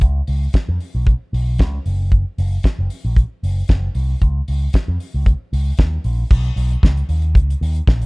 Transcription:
0.01 C#2, kick, closed hi-hat
0.27 C#2, open hi-hat
0.53 kick, snare, closed hi-hat
0.69 F2
0.80 open hi-hat
0.95 B1
1.07 kick, closed hi-hat
1.33 B1, open hi-hat
1.58 C#2, kick, snare, closed hi-hat
1.86 F#1, open hi-hat
2.12 kick, closed hi-hat
2.38 F#1, open hi-hat
2.63 kick, snare, closed hi-hat
2.79 F#1
2.90 open hi-hat
3.05 A#1
3.16 kick, closed hi-hat
3.43 F#1, open hi-hat
3.68 F#1, kick, snare, closed hi-hat
3.95 C2, open hi-hat
4.22 C#2, kick, closed hi-hat
4.48 C#2, open hi-hat
4.73 kick, snare, closed hi-hat
4.88 F2
5.00 open hi-hat
5.14 C#2
5.26 kick, closed hi-hat
5.53 C#2, open hi-hat
5.77 D#2, kick, snare, closed hi-hat
6.04 A#1, open hi-hat
6.31 B1, kick, crash
6.44 closed hi-hat
6.56 B1, open hi-hat
6.71 closed hi-hat
6.83 C#2, kick, snare
6.97 closed hi-hat
7.09 D#2, open hi-hat
7.22 closed hi-hat
7.35 C#2, kick, closed hi-hat
7.50 closed hi-hat
7.61 D#2, open hi-hat
7.76 closed hi-hat
7.87 A#1, kick, snare
8.02 closed hi-hat

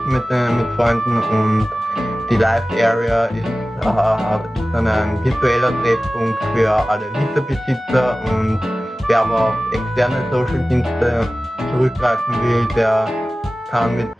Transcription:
Already playing: D5
0.10 kick, closed hi-hat
0.15 E5
0.34 closed hi-hat
0.48 G#1 G#2 E3 G#3 D4 E4 G#4, closed hi-hat
0.86 D5, kick, cross-stick, closed hi-hat
1.08 closed hi-hat
1.22 E3 G#3 D4 E4 G#4, closed hi-hat
1.60 D5, kick, closed hi-hat
1.82 closed hi-hat
1.96 B1 B2 F#3 A3 B3 D4 A4, closed hi-hat
2.20 closed hi-hat
2.34 F#1 F#2 B4, kick, cross-stick, closed hi-hat
2.56 closed hi-hat
2.70 F#3 A3 B3 D4 A4, closed hi-hat
3.07 A4, kick, closed hi-hat
3.29 A1 A2, muted clean electric guitar stroke, closed hi-hat
3.44 B1 B2 F#3 A3 B3 D4 A4, closed hi-hat
3.78 B4
3.82 A1 A2 A4, kick, cross-stick, closed hi-hat
4.04 closed hi-hat
4.18 F#3 A3 B3 D4 A4, closed hi-hat
4.56 E2 E3 B4, kick, closed hi-hat
4.78 closed hi-hat
4.92 E3 G#3 D4 E4 G#4, closed hi-hat
5.16 closed hi-hat
5.30 D2 D3 D5, kick, cross-stick, closed hi-hat
5.52 closed hi-hat
5.67 B1 B2 E3 G#3 D4 E4 G#4 D5, closed hi-hat
5.91 C#5
6.03 kick, closed hi-hat
6.26 muted clean electric guitar stroke, closed hi-hat
6.41 G#1 G#2 E3 G#3 D4 E4 G#4, closed hi-hat
6.64 closed hi-hat
6.78 B4, kick, cross-stick, closed hi-hat
7.00 closed hi-hat
7.15 E3 G#3 D4 E4 G#4, open hi-hat
7.37 closed hi-hat
7.53 F#5, kick, closed hi-hat
7.74 closed hi-hat
7.88 B1 B2 F#3 A3 B3 D4 A4, closed hi-hat
8.26 F#1 F#2 E5, kick, cross-stick, closed hi-hat
8.48 closed hi-hat
8.62 F#3 A3 B3 D4 A4, closed hi-hat
8.99 D5, kick, closed hi-hat
9.22 A1 A2, closed hi-hat
9.36 B1 B2 F#3 A3 B3 D4 A4, closed hi-hat
9.74 A1 A2 B4, kick, cross-stick, closed hi-hat
9.96 closed hi-hat
10.10 F#3 A3 B3 D4 A4, closed hi-hat
10.48 E2 E3 F#5, kick, closed hi-hat
10.70 closed hi-hat
10.84 E3 G#3 D4 E4 G#4, closed hi-hat
11.22 D2 D3 E5, kick, cross-stick, closed hi-hat
11.44 closed hi-hat
11.58 B1 B2 E3 G#3 D4 E4 G#4, closed hi-hat
11.81 closed hi-hat
11.95 D5, kick, closed hi-hat
12.18 muted clean electric guitar stroke, closed hi-hat
12.33 G#1 G#2 E3 G#3 D4 E4 G#4, closed hi-hat
12.70 G#4, kick, cross-stick, closed hi-hat
12.92 closed hi-hat
13.06 E3 G#3 D4 E4 G#4, closed hi-hat
13.29 closed hi-hat
13.44 A4, kick, closed hi-hat
13.66 closed hi-hat
13.80 B1 B2 F#3 A3 B3 D4 A4, closed hi-hat

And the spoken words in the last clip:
mit, äh, mit Freunden und die Live-Area ist äh, ist dann ein virtueller Treffpunkt für alle Vita-Besitzer und wer aber auf externe Social-Dienste zurückgreifen will, der kann mit